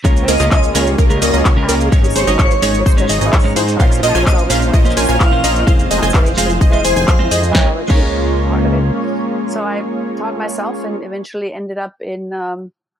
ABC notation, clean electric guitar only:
X:1
M:4/4
L:1/16
Q:1/4=128
K:Db
V:1 name="Clean electric guitar"
[D,A,DFB]3 [D,A,DFB]2 z [D,A,DFB] z2 [D,A,DFB] z3 [D,A,DFB] z2 | [A,,A,DEd]3 [A,,A,DEd]2 z [A,,A,DEd] z2 [A,,A,DEd] z3 [A,,A,DEd] z2 | [B,,B,DFc]3 [B,,B,DFc]2 z [B,,B,DFc] z2 [B,,B,DFc] z3 [B,,B,DFc] z2 | [A,CFc]3 [A,CFc]2 z [A,CFc] z2 [A,CFc] z3 [A,CFc] z2 |
[A,DFB] z2 [A,DFB]12- [A,DFB]- | [A,DFB]16 |]